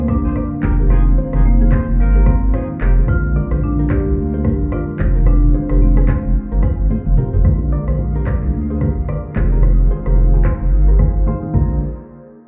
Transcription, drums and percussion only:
0.08 kick, cross-stick, high conga
0.24 shaker
0.36 cross-stick, high conga, low conga, shaker
0.63 kick, clap, low conga, shaker
0.79 shaker
0.89 cross-stick, low conga, shaker
1.17 high conga, shaker
1.33 cross-stick, high conga, shaker
1.44 low conga, shaker
1.59 high conga
1.72 kick, cross-stick, clap
1.87 shaker
1.99 shaker
2.26 kick, cross-stick, high conga, shaker
2.42 shaker
2.54 cross-stick, high conga, low conga, shaker
2.81 clap, low conga, shaker
2.97 shaker
3.07 kick, cross-stick, low conga, shaker
3.35 high conga, shaker
3.51 cross-stick, high conga, shaker
3.62 low conga, shaker
3.77 high conga
3.90 kick, cross-stick, clap, shaker
4.06 shaker
4.17 shaker
4.44 kick, cross-stick, high conga, shaker
4.60 shaker
4.72 cross-stick, high conga, low conga, shaker
4.99 kick, clap, low conga, shaker
5.15 shaker
5.25 cross-stick, low conga, shaker
5.43 mid tom
5.54 high conga, shaker
5.69 cross-stick, high conga, shaker
5.81 low conga, shaker
5.96 cross-stick, high conga
6.08 kick, cross-stick, clap, open hi-hat
6.24 shaker
6.35 shaker
6.62 kick, cross-stick, high conga, shaker
6.78 shaker
6.90 high tom, high conga, low conga, shaker
7.06 mid tom
7.17 mid tom, open hi-hat, low conga, shaker
7.33 floor tom, shaker
7.44 kick, cross-stick, low conga, shaker
7.72 high conga, shaker
7.88 cross-stick, high conga, shaker
7.99 low conga, shaker
8.14 high conga
8.27 kick, cross-stick, clap, shaker
8.42 shaker
8.54 shaker
8.81 kick, cross-stick, high conga
8.97 shaker
9.08 cross-stick, high conga, low conga, shaker
9.36 kick, clap, shaker
9.52 shaker
9.62 cross-stick, low conga, shaker
9.90 high conga, shaker
10.06 cross-stick, high conga, shaker
10.17 low conga, shaker
10.32 high conga
10.45 kick, cross-stick, clap
10.60 shaker
10.72 shaker
10.99 kick, cross-stick, high conga
11.15 shaker
11.26 high tom, high conga, low conga, shaker
11.42 mid tom
11.54 kick, crash, high conga

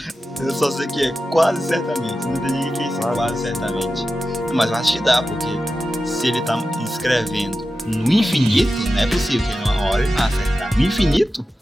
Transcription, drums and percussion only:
0.10 closed hi-hat
0.23 closed hi-hat
0.36 closed hi-hat
0.50 closed hi-hat
0.63 closed hi-hat
0.89 closed hi-hat
1.03 closed hi-hat
1.16 closed hi-hat
1.43 closed hi-hat
1.56 closed hi-hat
1.69 closed hi-hat
1.96 closed hi-hat
2.09 closed hi-hat
2.22 closed hi-hat
2.35 closed hi-hat
2.49 closed hi-hat
2.62 closed hi-hat
2.75 closed hi-hat
3.02 closed hi-hat
3.15 closed hi-hat
3.28 closed hi-hat
3.55 closed hi-hat
3.68 closed hi-hat
3.81 closed hi-hat
4.08 closed hi-hat
4.21 closed hi-hat
4.35 closed hi-hat
4.48 closed hi-hat
4.61 closed hi-hat
4.74 closed hi-hat
4.88 closed hi-hat
5.14 closed hi-hat
5.27 closed hi-hat
5.41 closed hi-hat
5.67 closed hi-hat
5.80 closed hi-hat
5.94 closed hi-hat
6.20 closed hi-hat
6.33 closed hi-hat
6.47 closed hi-hat
6.60 closed hi-hat
6.73 closed hi-hat
6.87 closed hi-hat
7.00 closed hi-hat
7.27 closed hi-hat
7.40 closed hi-hat
7.53 closed hi-hat
7.80 closed hi-hat
7.93 closed hi-hat
8.06 closed hi-hat
8.20 high tom
8.33 closed hi-hat, mid tom
8.46 closed hi-hat, mid tom
8.59 kick, closed hi-hat, crash
8.73 closed hi-hat
8.86 closed hi-hat
8.99 snare, closed hi-hat
9.12 snare, closed hi-hat
9.26 closed hi-hat
9.39 kick
9.52 closed hi-hat
9.65 kick, closed hi-hat
9.79 closed hi-hat
9.92 closed hi-hat
10.05 closed hi-hat
10.19 snare, closed hi-hat
10.32 closed hi-hat
10.45 closed hi-hat
10.58 closed hi-hat
10.72 kick, closed hi-hat
10.85 closed hi-hat
10.98 closed hi-hat
11.11 closed hi-hat

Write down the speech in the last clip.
Eu só sei que é quase certamente. Eu não entendi o que é esse quase, certamente. Não, mas eu acho que dá, porque se ele tá escrevendo no infinito, não é possível que ele uma hora ele não vai acertar. No infinito,